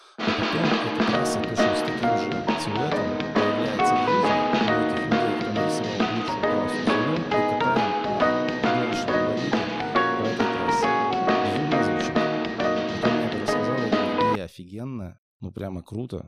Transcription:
0.27 snare
0.42 snare
0.64 snare
0.71 snare
1.00 snare
1.08 snare
1.13 D#2 D#3 A#3 D#4 F#4 D#5, kick, closed hi-hat, low conga
1.29 muted conga
1.43 A#1, kick, closed hi-hat, high conga
1.57 A#3 D#4 F#4 D#5, snare, closed hi-hat, muted conga
1.72 muted fingered electric bass stroke, muted conga
1.86 C#2, kick, closed hi-hat, high conga
2.02 A#3 D#4 F4 F5, kick, closed hi-hat, high conga, low conga
2.09 F#4
2.17 muted conga
2.31 D#2, kick, closed hi-hat, high conga
2.39 C#2, high conga
2.46 D#2 C#5 A#5, snare, closed hi-hat, muted conga
2.75 F#1 A#4 F#5, kick, closed hi-hat, low conga
2.91 G#1 G#2 B3 D#4 G#4 D5, kick, closed hi-hat, muted conga, low conga
2.97 D#5
3.06 muted conga
3.19 D#2, kick, closed hi-hat, high conga
3.35 B3 D#4 G#4 C#5, snare, closed hi-hat
3.41 D#5
3.48 muted fingered electric bass stroke, muted conga
3.63 C#2, closed hi-hat, high conga
3.78 D#2 A#3 D#4 F#4 G#4 F#5, kick, closed hi-hat, muted conga, high conga, low conga
3.85 B3
3.93 snare, muted conga
4.07 G#2 B4, closed hi-hat, high conga
4.15 high conga
4.23 C#2 B3 D#4 G#4 C#5, snare
4.29 D#5
4.38 muted conga
4.53 C#2, snare, low conga
4.61 snare
4.68 D#2 D#3 A#3 D#4 F#4 D#5, kick, closed hi-hat
4.82 muted conga
4.97 kick, closed hi-hat, high conga
5.04 D#2
5.11 D#3 A#3 D#4 F#4 F5, snare, closed hi-hat, muted conga
5.26 muted conga
5.39 A#1, kick, closed hi-hat, high conga
5.55 D#3 A#3 D#4 F#4 D#5, kick, closed hi-hat, muted conga, high conga, low conga
5.83 A#1, closed hi-hat, high conga
5.92 high conga
5.98 A#1 F#5 D#6, snare, closed hi-hat, muted conga
6.14 snare, muted conga
6.28 F#1 C#5 A#5, kick, closed hi-hat, low conga
6.43 G#1 G#2 A#3 D#4 G#4 D#5, kick, closed hi-hat, muted conga
6.48 B3
6.60 muted conga
6.72 closed hi-hat, high conga
6.79 G#1
6.86 G#2 B3 D#4 G#4 C#5, snare, closed hi-hat, muted conga
7.03 muted conga
7.16 D#2, kick, closed hi-hat, high conga
7.31 G#1 B3 D#4 G#4 D#5, kick, closed hi-hat, muted conga, high conga, low conga
7.47 muted conga
7.60 F#1 A#4 C#5 A#5, kick, closed hi-hat, high conga
7.69 high conga
7.76 G#4 B4 G#5, snare, closed hi-hat, muted conga
7.92 muted conga
8.04 G#1 F#4 D#5, kick, closed hi-hat, low conga
8.12 A#1
8.20 B1 B2 B3 D#4 F#4 D#5, kick, closed hi-hat
8.35 muted conga
8.48 kick, closed hi-hat, high conga
8.55 B1
8.63 B2 B3 D#4 F#4 F5, snare, closed hi-hat, muted conga
8.79 muted conga
8.92 F#1, kick, closed hi-hat, high conga
9.08 D#2 B3 D#4 F#4 C#5, kick, closed hi-hat, muted conga, high conga, low conga
9.14 D#5
9.23 muted conga
9.36 B1, closed hi-hat, high conga
9.44 high conga
9.51 B1 B4 G#5, snare, closed hi-hat
9.67 snare, muted conga
9.79 G#1 A#4 F#5, kick, closed hi-hat, low conga
9.95 A#1 A#2 A#3 C#4 F#4 C#5, kick, closed hi-hat, muted conga, low conga
10.10 muted conga
10.24 closed hi-hat, high conga
10.32 A#1
10.39 A#2 A#3 C#4 F#4 A#4, snare, closed hi-hat, muted conga
10.54 muted conga
10.68 C#2 A#4, kick, closed hi-hat, high conga
10.83 A#1 A#3 C#4 F#4 G#4 C#5, kick, closed hi-hat, muted conga, high conga, low conga
10.99 G#1, muted conga
11.11 F#4, kick, closed hi-hat, high conga
11.21 A#1, high conga
11.27 A#1 A#3 C#4 F#4 D#5, snare, closed hi-hat
11.43 snare, muted conga
11.56 C#2, kick, closed hi-hat, low conga
11.71 D#2 D#3 A#3 D#4 F4 D#5, kick, closed hi-hat, muted conga
11.78 F#4
11.87 muted conga
12.00 kick, closed hi-hat, high conga
12.08 D#2
12.15 D#3 A#3 D#4 F#4 D#5, snare, closed hi-hat, muted conga
12.45 A#1, kick, closed hi-hat, high conga
12.58 F#2 A#3 D#4 F#4 D5, kick, closed hi-hat, high conga, low conga
12.64 D#5
12.75 snare, muted conga
12.88 D#2, closed hi-hat, high conga
12.96 high conga
13.03 D#2 A#3 D#4 F#4 D#5, snare, closed hi-hat
13.32 F#1, kick, closed hi-hat, low conga
13.48 G#1 G#2 A#3 D#4 G#4 D#5, kick, closed hi-hat
13.52 B3
13.62 muted conga
13.76 closed hi-hat, high conga
13.85 G#1
13.91 G#2 A#3 D#4 G#4 D#5, snare, closed hi-hat, muted conga
13.97 B3
14.06 muted conga
14.18 D#2 B4, kick, closed hi-hat, high conga

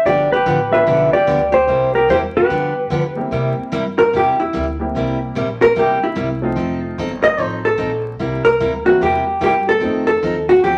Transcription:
0.05 G1 D3 F3 B3 D4 G4 D5
0.32 G4 B4
0.46 A1 D3 F3 B3 D4 G4
0.71 G3 B3 D4 F4 G4 B4 E5
0.86 B1 D3 F3 B3 D4 G4
1.13 G4 D5, muted upright bass stroke
1.27 D2 D3 F3 B3 D4 G4
1.52 G4 C5
1.67 C2 C3 G3 A#3 E4 G4
1.95 G4 A#4
2.08 E2 C3 G3 A#3 E4 G4 C5
2.37 G4 B4
2.50 G2 D3 F3 B3 D4 G4
2.90 D3 F3 B3 D4 G4
3.16 G3 A#3 C4 E4 G4
3.31 C3 G3 A#3 E4 G4
3.58 muted upright bass stroke
3.72 G2 C3 G3 A#3 E4 G4
3.99 A#4
4.13 E2 C3 G3 A#3 E4 G4
4.40 E4
4.53 D2 C3 G3 A#3 E4 G4
4.79 G3 A#3 C4 E4 G4
4.95 C2 C3 G3 A#3 E4 G4
5.35 A#1 C3 G3 A#3 E4 G4
5.62 A#4
5.75 G1 C3 G3 A#3 E4 G4
6.03 E4
6.15 C2 C3 G3 A#3 E4 G4
6.42 F3 A3 C4 D#4 F4
6.56 F1 F3 C4 D#4 A4
6.98 G1 F3 C4 D#4 A4
7.24 D#5
7.38 A1 F3 C4 D#4 A4 C5
7.65 A4
7.78 A#1 F3 C4 D#4 A4
8.19 C2 C3 G3 A#3 E4 G4
8.45 A#4
8.60 D2 C3 G3 A#3 E4 G4
8.85 E3 G3 A#3 C4 E4 F#4
9.01 E2 C3 G3 A#3 E4 G4
9.41 G2 C3 G3 A#3 E4 G4
9.69 A4
9.80 F2 D#3 F3 A3 C4 D#4 A4
10.07 A4
10.22 D#2 F3 C4 D#4 A4
10.49 F#4
10.64 D2 F3 C4 D#4 G4 A4

